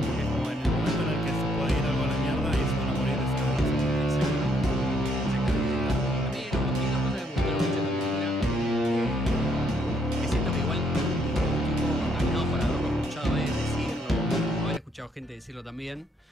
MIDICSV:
0, 0, Header, 1, 4, 480
1, 0, Start_track
1, 0, Key_signature, -1, "minor"
1, 0, Tempo, 841515
1, 1444, Time_signature, 4, 2, 24, 8
1, 8424, End_track
2, 0, Start_track
2, 0, Title_t, "Distorted electric guitar"
2, 0, Program_c, 0, 30
2, 16, Note_on_c, 0, 38, 64
2, 19, Note_on_c, 0, 45, 69
2, 203, Note_off_c, 0, 38, 0
2, 204, Note_off_c, 0, 45, 0
2, 377, Note_on_c, 0, 45, 93
2, 378, Note_on_c, 0, 52, 88
2, 383, Note_on_c, 0, 57, 110
2, 963, Note_off_c, 0, 45, 0
2, 964, Note_off_c, 0, 52, 0
2, 966, Note_off_c, 0, 57, 0
2, 975, Note_on_c, 0, 48, 111
2, 980, Note_on_c, 0, 55, 96
2, 980, Note_on_c, 0, 60, 118
2, 1322, Note_off_c, 0, 48, 0
2, 1325, Note_off_c, 0, 55, 0
2, 1325, Note_off_c, 0, 60, 0
2, 1332, Note_on_c, 0, 38, 61
2, 1333, Note_on_c, 0, 45, 72
2, 1448, Note_off_c, 0, 38, 0
2, 1448, Note_off_c, 0, 45, 0
2, 1454, Note_on_c, 0, 48, 96
2, 1456, Note_on_c, 0, 55, 96
2, 1456, Note_on_c, 0, 60, 101
2, 1681, Note_off_c, 0, 48, 0
2, 1682, Note_off_c, 0, 55, 0
2, 1682, Note_off_c, 0, 60, 0
2, 1688, Note_on_c, 0, 48, 74
2, 1688, Note_on_c, 0, 55, 74
2, 1801, Note_off_c, 0, 48, 0
2, 1804, Note_off_c, 0, 55, 0
2, 1808, Note_on_c, 0, 48, 65
2, 1811, Note_on_c, 0, 55, 75
2, 1998, Note_off_c, 0, 48, 0
2, 1999, Note_off_c, 0, 55, 0
2, 2049, Note_on_c, 0, 50, 104
2, 2051, Note_on_c, 0, 57, 103
2, 2059, Note_on_c, 0, 62, 104
2, 2518, Note_off_c, 0, 50, 0
2, 2519, Note_off_c, 0, 57, 0
2, 2523, Note_off_c, 0, 62, 0
2, 2527, Note_on_c, 0, 48, 65
2, 2528, Note_on_c, 0, 55, 76
2, 2637, Note_off_c, 0, 48, 0
2, 2642, Note_off_c, 0, 55, 0
2, 2644, Note_on_c, 0, 48, 109
2, 2649, Note_on_c, 0, 55, 117
2, 2649, Note_on_c, 0, 60, 105
2, 2995, Note_off_c, 0, 48, 0
2, 2997, Note_off_c, 0, 55, 0
2, 2998, Note_off_c, 0, 60, 0
2, 3002, Note_on_c, 0, 48, 61
2, 3004, Note_on_c, 0, 55, 71
2, 3122, Note_off_c, 0, 48, 0
2, 3123, Note_off_c, 0, 55, 0
2, 3125, Note_on_c, 0, 50, 87
2, 3129, Note_on_c, 0, 57, 114
2, 3134, Note_on_c, 0, 62, 117
2, 3356, Note_off_c, 0, 50, 0
2, 3358, Note_off_c, 0, 57, 0
2, 3361, Note_off_c, 0, 62, 0
2, 3367, Note_on_c, 0, 48, 58
2, 3370, Note_on_c, 0, 55, 81
2, 3556, Note_off_c, 0, 48, 0
2, 3558, Note_off_c, 0, 55, 0
2, 3719, Note_on_c, 0, 48, 90
2, 3722, Note_on_c, 0, 55, 102
2, 3832, Note_off_c, 0, 55, 0
2, 3833, Note_off_c, 0, 48, 0
2, 3839, Note_on_c, 0, 55, 67
2, 3840, Note_on_c, 0, 48, 69
2, 4032, Note_off_c, 0, 48, 0
2, 4032, Note_off_c, 0, 55, 0
2, 4199, Note_on_c, 0, 55, 82
2, 4201, Note_on_c, 0, 62, 105
2, 4205, Note_on_c, 0, 67, 116
2, 4793, Note_off_c, 0, 55, 0
2, 4794, Note_off_c, 0, 62, 0
2, 4796, Note_off_c, 0, 67, 0
2, 4804, Note_on_c, 0, 58, 100
2, 4808, Note_on_c, 0, 65, 114
2, 4811, Note_on_c, 0, 70, 106
2, 5156, Note_off_c, 0, 58, 0
2, 5158, Note_off_c, 0, 65, 0
2, 5159, Note_off_c, 0, 70, 0
2, 5163, Note_on_c, 0, 48, 58
2, 5164, Note_on_c, 0, 55, 71
2, 5278, Note_off_c, 0, 48, 0
2, 5280, Note_off_c, 0, 55, 0
2, 5280, Note_on_c, 0, 38, 83
2, 5282, Note_on_c, 0, 45, 97
2, 5285, Note_on_c, 0, 50, 101
2, 5513, Note_off_c, 0, 38, 0
2, 5514, Note_off_c, 0, 45, 0
2, 5516, Note_off_c, 0, 50, 0
2, 5522, Note_on_c, 0, 38, 67
2, 5522, Note_on_c, 0, 45, 82
2, 5638, Note_off_c, 0, 38, 0
2, 5641, Note_off_c, 0, 45, 0
2, 5645, Note_on_c, 0, 38, 67
2, 5651, Note_on_c, 0, 45, 67
2, 5835, Note_off_c, 0, 38, 0
2, 5838, Note_off_c, 0, 45, 0
2, 5884, Note_on_c, 0, 41, 89
2, 5887, Note_on_c, 0, 48, 99
2, 5890, Note_on_c, 0, 53, 101
2, 6355, Note_off_c, 0, 41, 0
2, 6357, Note_off_c, 0, 48, 0
2, 6359, Note_off_c, 0, 53, 0
2, 6360, Note_on_c, 0, 38, 54
2, 6364, Note_on_c, 0, 45, 72
2, 6468, Note_off_c, 0, 38, 0
2, 6473, Note_off_c, 0, 45, 0
2, 6475, Note_on_c, 0, 38, 108
2, 6480, Note_on_c, 0, 45, 113
2, 6482, Note_on_c, 0, 50, 123
2, 6831, Note_off_c, 0, 38, 0
2, 6833, Note_off_c, 0, 45, 0
2, 6835, Note_off_c, 0, 50, 0
2, 6843, Note_on_c, 0, 38, 69
2, 6846, Note_on_c, 0, 45, 72
2, 6959, Note_off_c, 0, 38, 0
2, 6962, Note_on_c, 0, 41, 91
2, 6963, Note_off_c, 0, 45, 0
2, 6965, Note_on_c, 0, 48, 102
2, 6969, Note_on_c, 0, 53, 100
2, 7194, Note_off_c, 0, 41, 0
2, 7196, Note_off_c, 0, 48, 0
2, 7198, Note_off_c, 0, 53, 0
2, 7202, Note_on_c, 0, 38, 62
2, 7205, Note_on_c, 0, 45, 77
2, 7394, Note_off_c, 0, 38, 0
2, 7395, Note_off_c, 0, 45, 0
2, 7551, Note_on_c, 0, 38, 90
2, 7560, Note_on_c, 0, 45, 98
2, 7669, Note_off_c, 0, 38, 0
2, 7673, Note_off_c, 0, 45, 0
2, 7680, Note_on_c, 0, 38, 70
2, 7683, Note_on_c, 0, 45, 75
2, 7873, Note_off_c, 0, 38, 0
2, 7874, Note_off_c, 0, 45, 0
2, 8042, Note_on_c, 0, 45, 95
2, 8050, Note_on_c, 0, 52, 101
2, 8050, Note_on_c, 0, 57, 97
2, 8424, Note_off_c, 0, 45, 0
2, 8424, Note_off_c, 0, 52, 0
2, 8424, Note_off_c, 0, 57, 0
2, 8424, End_track
3, 0, Start_track
3, 0, Title_t, "Fingered electric bass"
3, 0, Program_c, 1, 33
3, 7, Note_on_c, 1, 26, 74
3, 229, Note_off_c, 1, 26, 0
3, 366, Note_on_c, 1, 33, 96
3, 942, Note_off_c, 1, 33, 0
3, 965, Note_on_c, 1, 36, 105
3, 1301, Note_off_c, 1, 36, 0
3, 1324, Note_on_c, 1, 26, 99
3, 1436, Note_off_c, 1, 26, 0
3, 1442, Note_on_c, 1, 36, 95
3, 1666, Note_off_c, 1, 36, 0
3, 1675, Note_on_c, 1, 36, 80
3, 1791, Note_off_c, 1, 36, 0
3, 1804, Note_on_c, 1, 36, 83
3, 2026, Note_off_c, 1, 36, 0
3, 2045, Note_on_c, 1, 38, 96
3, 2500, Note_off_c, 1, 38, 0
3, 2522, Note_on_c, 1, 36, 77
3, 2634, Note_off_c, 1, 36, 0
3, 2642, Note_on_c, 1, 36, 98
3, 2979, Note_off_c, 1, 36, 0
3, 3000, Note_on_c, 1, 36, 85
3, 3112, Note_off_c, 1, 36, 0
3, 3123, Note_on_c, 1, 38, 95
3, 3346, Note_off_c, 1, 38, 0
3, 3362, Note_on_c, 1, 36, 73
3, 3585, Note_off_c, 1, 36, 0
3, 3726, Note_on_c, 1, 36, 91
3, 3833, Note_off_c, 1, 36, 0
3, 3836, Note_on_c, 1, 36, 70
3, 4062, Note_off_c, 1, 36, 0
3, 4205, Note_on_c, 1, 43, 101
3, 4780, Note_off_c, 1, 43, 0
3, 4804, Note_on_c, 1, 46, 104
3, 5140, Note_off_c, 1, 46, 0
3, 5157, Note_on_c, 1, 36, 86
3, 5271, Note_off_c, 1, 36, 0
3, 5280, Note_on_c, 1, 26, 89
3, 5504, Note_off_c, 1, 26, 0
3, 5528, Note_on_c, 1, 26, 76
3, 5636, Note_off_c, 1, 26, 0
3, 5642, Note_on_c, 1, 26, 77
3, 5865, Note_off_c, 1, 26, 0
3, 5884, Note_on_c, 1, 29, 104
3, 6340, Note_off_c, 1, 29, 0
3, 6365, Note_on_c, 1, 26, 84
3, 6475, Note_off_c, 1, 26, 0
3, 6480, Note_on_c, 1, 26, 101
3, 6818, Note_off_c, 1, 26, 0
3, 6840, Note_on_c, 1, 26, 83
3, 6952, Note_off_c, 1, 26, 0
3, 6957, Note_on_c, 1, 29, 95
3, 7182, Note_off_c, 1, 29, 0
3, 7197, Note_on_c, 1, 26, 83
3, 7422, Note_off_c, 1, 26, 0
3, 7558, Note_on_c, 1, 26, 89
3, 7671, Note_off_c, 1, 26, 0
3, 7680, Note_on_c, 1, 26, 78
3, 7904, Note_off_c, 1, 26, 0
3, 8039, Note_on_c, 1, 33, 97
3, 8424, Note_off_c, 1, 33, 0
3, 8424, End_track
4, 0, Start_track
4, 0, Title_t, "Drums"
4, 14, Note_on_c, 9, 49, 81
4, 71, Note_off_c, 9, 49, 0
4, 254, Note_on_c, 9, 49, 59
4, 311, Note_off_c, 9, 49, 0
4, 371, Note_on_c, 9, 36, 114
4, 428, Note_off_c, 9, 36, 0
4, 490, Note_on_c, 9, 49, 68
4, 495, Note_on_c, 9, 38, 105
4, 547, Note_off_c, 9, 49, 0
4, 552, Note_off_c, 9, 38, 0
4, 726, Note_on_c, 9, 49, 67
4, 783, Note_off_c, 9, 49, 0
4, 964, Note_on_c, 9, 49, 77
4, 967, Note_on_c, 9, 36, 118
4, 1021, Note_off_c, 9, 49, 0
4, 1024, Note_off_c, 9, 36, 0
4, 1202, Note_on_c, 9, 49, 56
4, 1208, Note_on_c, 9, 38, 29
4, 1259, Note_off_c, 9, 49, 0
4, 1265, Note_off_c, 9, 38, 0
4, 1443, Note_on_c, 9, 49, 82
4, 1445, Note_on_c, 9, 36, 107
4, 1500, Note_off_c, 9, 49, 0
4, 1502, Note_off_c, 9, 36, 0
4, 1683, Note_on_c, 9, 49, 63
4, 1740, Note_off_c, 9, 49, 0
4, 1923, Note_on_c, 9, 49, 90
4, 1980, Note_off_c, 9, 49, 0
4, 2045, Note_on_c, 9, 36, 107
4, 2102, Note_off_c, 9, 36, 0
4, 2161, Note_on_c, 9, 49, 59
4, 2218, Note_off_c, 9, 49, 0
4, 2401, Note_on_c, 9, 49, 77
4, 2407, Note_on_c, 9, 38, 105
4, 2458, Note_off_c, 9, 49, 0
4, 2464, Note_off_c, 9, 38, 0
4, 2643, Note_on_c, 9, 49, 73
4, 2644, Note_on_c, 9, 36, 108
4, 2700, Note_off_c, 9, 49, 0
4, 2701, Note_off_c, 9, 36, 0
4, 2883, Note_on_c, 9, 49, 85
4, 2940, Note_off_c, 9, 49, 0
4, 3125, Note_on_c, 9, 36, 110
4, 3129, Note_on_c, 9, 49, 62
4, 3135, Note_on_c, 9, 38, 32
4, 3182, Note_off_c, 9, 36, 0
4, 3186, Note_off_c, 9, 49, 0
4, 3192, Note_off_c, 9, 38, 0
4, 3364, Note_on_c, 9, 36, 91
4, 3367, Note_on_c, 9, 49, 84
4, 3421, Note_off_c, 9, 36, 0
4, 3424, Note_off_c, 9, 49, 0
4, 3607, Note_on_c, 9, 49, 62
4, 3664, Note_off_c, 9, 49, 0
4, 3725, Note_on_c, 9, 36, 90
4, 3782, Note_off_c, 9, 36, 0
4, 3849, Note_on_c, 9, 49, 94
4, 3906, Note_off_c, 9, 49, 0
4, 4094, Note_on_c, 9, 49, 57
4, 4151, Note_off_c, 9, 49, 0
4, 4209, Note_on_c, 9, 36, 103
4, 4266, Note_off_c, 9, 36, 0
4, 4330, Note_on_c, 9, 49, 74
4, 4335, Note_on_c, 9, 38, 105
4, 4387, Note_off_c, 9, 49, 0
4, 4392, Note_off_c, 9, 38, 0
4, 4567, Note_on_c, 9, 49, 63
4, 4624, Note_off_c, 9, 49, 0
4, 4806, Note_on_c, 9, 36, 101
4, 4806, Note_on_c, 9, 49, 70
4, 4863, Note_off_c, 9, 36, 0
4, 4863, Note_off_c, 9, 49, 0
4, 5046, Note_on_c, 9, 49, 59
4, 5103, Note_off_c, 9, 49, 0
4, 5284, Note_on_c, 9, 36, 108
4, 5285, Note_on_c, 9, 49, 74
4, 5341, Note_off_c, 9, 36, 0
4, 5342, Note_off_c, 9, 49, 0
4, 5524, Note_on_c, 9, 49, 55
4, 5581, Note_off_c, 9, 49, 0
4, 5770, Note_on_c, 9, 49, 90
4, 5827, Note_off_c, 9, 49, 0
4, 5886, Note_on_c, 9, 36, 117
4, 5944, Note_off_c, 9, 36, 0
4, 6005, Note_on_c, 9, 49, 58
4, 6062, Note_off_c, 9, 49, 0
4, 6243, Note_on_c, 9, 49, 78
4, 6249, Note_on_c, 9, 38, 105
4, 6300, Note_off_c, 9, 49, 0
4, 6306, Note_off_c, 9, 38, 0
4, 6477, Note_on_c, 9, 49, 68
4, 6481, Note_on_c, 9, 36, 105
4, 6534, Note_off_c, 9, 49, 0
4, 6538, Note_off_c, 9, 36, 0
4, 6715, Note_on_c, 9, 49, 90
4, 6772, Note_off_c, 9, 49, 0
4, 6954, Note_on_c, 9, 49, 66
4, 6959, Note_on_c, 9, 36, 101
4, 7011, Note_off_c, 9, 49, 0
4, 7016, Note_off_c, 9, 36, 0
4, 7190, Note_on_c, 9, 49, 82
4, 7198, Note_on_c, 9, 36, 89
4, 7247, Note_off_c, 9, 49, 0
4, 7255, Note_off_c, 9, 36, 0
4, 7434, Note_on_c, 9, 49, 67
4, 7491, Note_off_c, 9, 49, 0
4, 7559, Note_on_c, 9, 36, 97
4, 7616, Note_off_c, 9, 36, 0
4, 7679, Note_on_c, 9, 49, 98
4, 7736, Note_off_c, 9, 49, 0
4, 7919, Note_on_c, 9, 49, 62
4, 7976, Note_off_c, 9, 49, 0
4, 8041, Note_on_c, 9, 36, 115
4, 8098, Note_off_c, 9, 36, 0
4, 8159, Note_on_c, 9, 49, 86
4, 8164, Note_on_c, 9, 38, 107
4, 8216, Note_off_c, 9, 49, 0
4, 8221, Note_off_c, 9, 38, 0
4, 8406, Note_on_c, 9, 49, 59
4, 8424, Note_off_c, 9, 49, 0
4, 8424, End_track
0, 0, End_of_file